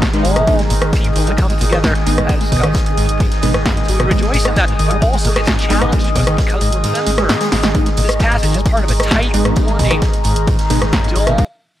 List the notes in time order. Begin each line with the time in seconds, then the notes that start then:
Already playing: G#2 D#3 G#4 D#5 A#5
0.02 B2, kick, snare, closed hi-hat
0.13 G#3 B3 D#4, snare, closed hi-hat
0.25 G#1, snare, closed hi-hat, open hi-hat
0.36 G#1 G#2, cross-stick, closed hi-hat
0.47 G#2 G#3 B3 D#4, kick, closed hi-hat
0.56 G#3 D#6, snare, closed hi-hat
0.70 G#1 A#2, closed hi-hat, open hi-hat
0.82 G#1, cross-stick, closed hi-hat
0.93 kick, snare, closed hi-hat
1.04 G#2, closed hi-hat
1.16 G#1 D#3, closed hi-hat, open hi-hat
1.27 G#1 G#3, closed hi-hat
1.38 kick, closed hi-hat
1.50 G#3, closed hi-hat
1.61 G#1 A#2, closed hi-hat, open hi-hat
1.72 G#1, cross-stick, snare, closed hi-hat
1.84 G#2, kick, snare, closed hi-hat
1.95 snare, closed hi-hat
2.06 G#1 G#3 B3 D#4, closed hi-hat, open hi-hat
2.18 G#1 G#2, cross-stick, closed hi-hat
2.29 G#3 B3 D#4, kick, closed hi-hat
2.41 G#3, closed hi-hat
2.52 G#1 B2, kick, closed hi-hat, open hi-hat
2.63 G#1 D#3, cross-stick, closed hi-hat
2.75 kick, snare, closed hi-hat
2.86 closed hi-hat
2.97 G#1 G#2, closed hi-hat, open hi-hat
3.09 G#1, closed hi-hat
3.20 G#2, kick, closed hi-hat
3.32 snare, closed hi-hat
3.42 G#1 B2 G#3 B3 D#4, closed hi-hat, open hi-hat
3.54 G#1 G#2, cross-stick, snare, closed hi-hat
3.66 F#2, kick, snare, closed hi-hat
3.77 B2, snare, closed hi-hat
3.88 G#1, snare, closed hi-hat, open hi-hat
4.00 G#1 B2, cross-stick, closed hi-hat
4.11 G#2 G#3 B3 D#4, kick, closed hi-hat
4.22 G#3, snare, closed hi-hat
4.34 G#1 A#2, closed hi-hat, open hi-hat
4.45 G#1, cross-stick, closed hi-hat
4.56 kick, snare, closed hi-hat
4.68 G#2, closed hi-hat
4.79 G#1 D#3, closed hi-hat, open hi-hat
4.91 G#1 G#3, closed hi-hat
5.02 kick, closed hi-hat
5.13 G#3, closed hi-hat
5.25 G#1 A#2, closed hi-hat, open hi-hat
5.36 G#1, cross-stick, snare, closed hi-hat
5.47 G#2, kick, snare, closed hi-hat
5.59 snare, closed hi-hat
5.70 G#1 G#3 B3 D#4, snare, closed hi-hat, open hi-hat
5.82 G#1 G#2, cross-stick, closed hi-hat
5.92 G#3 B3 D#4, kick, closed hi-hat
6.04 G#3, closed hi-hat
6.15 G#1 B2, kick, closed hi-hat, open hi-hat
6.27 G#1 D#3, cross-stick, closed hi-hat
6.38 kick, snare, closed hi-hat
6.50 closed hi-hat
6.61 G#1 G#2, closed hi-hat, open hi-hat
6.72 G#1, closed hi-hat
6.84 G#2, closed hi-hat
6.95 snare, closed hi-hat
7.06 G#1 G#3, closed hi-hat, open hi-hat
7.17 G#1 G#3, cross-stick, snare, closed hi-hat
7.29 G#2, snare, closed hi-hat
7.41 G#3, snare, closed hi-hat
7.52 G#1 G#2, snare, closed hi-hat, open hi-hat
7.63 G#1 G#3, snare, closed hi-hat
7.75 G#2 D#3 G#3 B3 D#4, kick, closed hi-hat
7.84 G#3 A#5, snare, closed hi-hat
7.97 G#1 A#2, closed hi-hat, open hi-hat
8.09 G#1, cross-stick, closed hi-hat
8.19 kick, snare, closed hi-hat
8.32 G#2, closed hi-hat
8.43 G#1 D#3, closed hi-hat, open hi-hat
8.54 G#1 G#3, closed hi-hat
8.66 kick, closed hi-hat
8.77 G#3, closed hi-hat
8.88 G#1 A#2, closed hi-hat, open hi-hat
9.00 G#1, cross-stick, snare, closed hi-hat
9.11 G#2, kick, snare, closed hi-hat
9.22 snare, closed hi-hat
9.34 G#1 G#3 B3 D#4, closed hi-hat, open hi-hat
9.45 G#1 G#2, cross-stick, closed hi-hat
9.56 G#3 B3 D#4, kick, closed hi-hat
9.68 G#3, closed hi-hat
9.79 G#1 B2, kick, closed hi-hat, open hi-hat
9.91 G#1 D#3, cross-stick, closed hi-hat
10.02 kick, snare, closed hi-hat
10.13 closed hi-hat
10.24 G#1 G#2, closed hi-hat, open hi-hat
10.36 G#1, closed hi-hat
10.47 G#2, kick, closed hi-hat
10.59 snare, closed hi-hat
10.70 G#1 B2 G#3 B3 D#4, closed hi-hat, open hi-hat
10.82 G#1 G#2, cross-stick, snare, closed hi-hat
10.93 F#2, kick, snare, closed hi-hat
11.04 B2, snare, closed hi-hat
11.16 G#1, snare, closed hi-hat, open hi-hat
11.27 G#1 B2, cross-stick, closed hi-hat
11.38 G#2 G#3 B3 D#4, kick, closed hi-hat